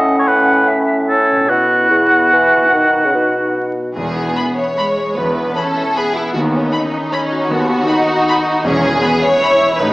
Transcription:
Already playing: A2 C#4 E4 A4 D#5 F#5
0.19 C#5
0.28 B4
0.68 E5
1.09 C#4 E4 A4 C#5
1.31 B2
1.36 B3
1.40 E4
1.45 B3 E4 F#4
1.49 B2 E4 F#4 F#5
1.90 E2
2.33 E3
2.56 B2
2.60 B3
2.64 D#4
2.69 F#4
2.73 D#3 B3 D#4
3.05 C#3
3.14 B2
3.96 E1 E2 E3 B3 G#4
4.16 E4
4.36 B4 B5
4.57 C#5 E5
4.78 G#3 B4 B5
4.97 G#4
5.16 E1 E2 E3 B3 B4
5.36 E4
5.55 C#4 A4 B4 B5
5.77 E5
5.96 B3 G#4 B4 B5
6.15 E4 G#4
6.33 D#2 D#3 F#4
6.52 B3 C#4
6.72 D#4 A4 B5
6.93 B4
7.12 C#4 D#4 A4 B5
7.32 F#4
7.49 D#2 D#3 B3 F#4
7.68 B3
7.87 D#4 A4 B5
8.07 B4
8.26 A4 B5
8.46 F#4
8.64 E1 E2 E3 C#4 G#4
8.82 E4
9.02 B3 B4 B5
9.22 C#5 E5
9.42 E4 B4 B5
9.61 G#4
9.80 A1 A2 D#4 B4

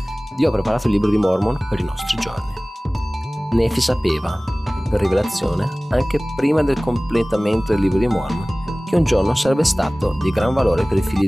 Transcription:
Already playing: E1 B5
0.08 A5, closed hi-hat
0.18 closed hi-hat
0.27 closed hi-hat
0.46 E1 B5, kick
0.65 snare, clap, closed hi-hat
0.84 E1 C6, kick, closed hi-hat
1.04 D6, cross-stick, closed hi-hat
1.23 E6, closed hi-hat
1.42 E1 B5, kick, closed hi-hat
1.61 E1 A5 F#6, kick
1.80 E1, kick, closed hi-hat
1.99 G5 E6, closed hi-hat
2.18 B5, snare, clap, closed hi-hat
2.37 E1 C6, kick, closed hi-hat
2.57 B5, cross-stick, closed hi-hat
2.76 closed hi-hat
2.85 E2, kick
2.95 D2 A5 B5, kick, closed hi-hat
3.14 A5, closed hi-hat
3.23 D3, closed hi-hat
3.33 closed hi-hat
3.52 D2 B5, kick
3.71 snare, clap, closed hi-hat
3.90 D2 C6, kick, closed hi-hat
4.09 D6, cross-stick, closed hi-hat
4.28 E6, closed hi-hat
4.48 D2 B5, kick, closed hi-hat
4.67 D2 A5 E6, kick, snare, clap
4.86 D2, kick, closed hi-hat
4.95 cross-stick
5.05 G5 D6, closed hi-hat, open hi-hat
5.11 closed hi-hat
5.18 closed hi-hat
5.24 B5, snare, clap, closed hi-hat
5.43 D3 C6, kick, closed hi-hat
5.48 closed hi-hat
5.53 closed hi-hat
5.57 closed hi-hat
5.62 B5, closed hi-hat
5.67 closed hi-hat
5.72 closed hi-hat
5.77 closed hi-hat
5.81 open hi-hat
5.91 D2, kick
6.00 E1 E3 B5, kick, closed hi-hat
6.20 E3 A5, closed hi-hat
6.29 closed hi-hat
6.39 B3, closed hi-hat
6.58 E1 G3 B5, kick
6.77 E3, snare, clap, closed hi-hat
6.96 E1 E3 C6, kick, closed hi-hat
7.15 E3 D6, cross-stick, closed hi-hat
7.34 G3 E6, closed hi-hat
7.53 E1 E3 B5, kick, closed hi-hat
7.72 E1 E3 A5 F#6, kick
7.92 E1 B3, kick, closed hi-hat
8.11 G3 G5 E6, closed hi-hat
8.30 E3 B5, snare, clap, closed hi-hat
8.49 E1 E3 C6, kick, closed hi-hat
8.68 E3 B5, cross-stick, closed hi-hat
8.87 G3, closed hi-hat
8.97 E2, kick
9.06 D2 D3 A5 B5, kick, closed hi-hat
9.25 D3 A5, closed hi-hat
9.35 D3, closed hi-hat
9.44 A3, closed hi-hat
9.63 D2 F#3 B5, kick
9.83 D3, snare, clap, closed hi-hat
10.02 D2 D3 C6, kick, closed hi-hat
10.21 D3 D6, cross-stick, closed hi-hat
10.40 F#3 E6, closed hi-hat
10.59 D2 D3 B5, kick, closed hi-hat
10.78 D2 D3 A5 E6, kick, snare, clap
10.97 D2 A3, kick, closed hi-hat
11.07 cross-stick
11.16 F#3 G5 D6, closed hi-hat, open hi-hat

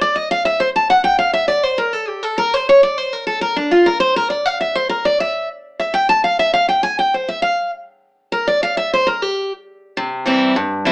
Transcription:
0.01 D5
0.16 D#5
0.31 F5
0.45 E5
0.60 C5
0.76 A5
0.90 F#5
1.04 G5
1.19 F5
1.33 E5
1.48 D5
1.63 C5
1.78 A#4
1.93 A4
2.08 G4
2.23 A4
2.38 A#4
2.54 C5
2.69 C#5
2.83 D5
2.98 C5
3.13 A#4
3.27 A4
3.41 A#4
3.56 D4
3.71 F4
3.86 A#4
4.00 C5
4.16 A#4
4.30 D5
4.46 F5
4.61 E5
4.75 C5
4.89 A#4
5.05 D5
5.20 E5
5.80 E5
5.94 G5
6.09 A5
6.24 F5
6.39 E5
6.54 F5
6.69 G5
6.83 G#5
6.99 G5
7.14 C5
7.28 E5
7.42 F5
8.32 A#4
8.48 D5
8.63 F5
8.77 E5
8.93 C5
9.07 A#4
9.22 G4
9.97 C3
10.26 E3 G3 C4 E4
10.56 G2
10.85 E3 G3 C4 E4

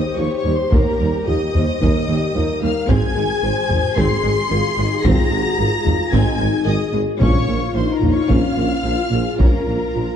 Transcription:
Already playing: G4 C5 D#5 D#6
0.17 D#2 F3 C#5 C#6
0.36 C#5 C#6
0.44 D#2 G3
0.53 C5 C6
0.71 D#2 A#3 A#4 A#5, taiko
1.00 D#2 G3
1.26 D#2 F3 G4 D#5 D#6
1.55 D#2 G3 C5, taiko low
1.81 D#2 A#3 A#4, taiko
2.08 D#2 G3 G4
2.35 D#2 F3 A#4
2.61 D#2 G3 A#4 F5 F6
2.89 G#1 G#2 C4 G#4 G#5 G#6, taiko
3.16 G#1 G#2 G#3
3.43 G#1 G#2 D#3 C5
3.69 G#1 G#2 G#3, taiko low
3.96 G#1 G#2 C4 G#4 C6 C7, taiko
4.23 G#1 G#2 G#3
4.51 G#1 G#2 D#3 F4
4.77 G#1 G#2 G#3 D#4
5.04 G#1 G#2 C4 F4 A#5 A#6, taiko
5.31 G#1 G#2 G#3 F#4
5.58 G#1 G#2 D#3 F4
5.85 G#1 G#2 G#3, taiko low
6.11 G#1 G#2 C4 D#4 G#5 G#6, taiko
6.38 G#1 G#2 G#3
6.65 G#1 G#2 D#3 G#4 D#5 D#6
6.92 G#1 G#2 G#3
7.20 A#1 A#2 C#4 F4 C#5 C#6, taiko
7.47 A#1 A#2 A#3 F4
7.74 A#1 A#2 F3 D#4 C5 C6
7.93 A#4 A#5
8.01 A#1 A#2 A#3, taiko low
8.10 C#5 C#6
8.28 A#1 A#2 C#4 F5 F6, taiko
8.57 A#1 A#2 A#3
8.84 A#1 A#2 F3 F4
9.11 A#1 A#2 A#3 G#4
9.38 A#1 A#2 C#4 A#4 A#5, taiko
9.66 A#1 A#2 A#3
9.95 A#1 A#2 F3

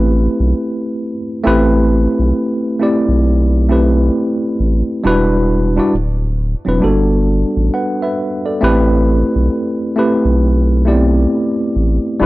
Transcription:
Already playing: A1 A3 C4 E4 G4 B4
0.40 B1
1.44 A1 A3 C4 E4 G4 B4
2.19 B1
2.80 A3 C4 E4 G4 D5
3.08 B1
3.69 A3 C4 E4 G4 B4
4.60 A1
5.04 E1 G3 D4 E4 F#4 B4
5.76 G3 D4 E4 F#4 D5
5.94 D1
6.65 E1 F#3 C4 D4 E4 B4
6.80 G1 G3 A#3 D4 F#4 A4
6.88 B3
7.57 A1
7.74 B4 F#5
8.02 B4 E5
8.46 A4 D5
8.61 A1 A3 C4 E4 G4 B4
9.35 B1
9.96 A3 C4 E4 G4 B4
10.25 B1
10.85 A3 B3 E4 G4 D5
10.92 C4
11.76 A1
12.20 E1 G3 D4 E4 F#4

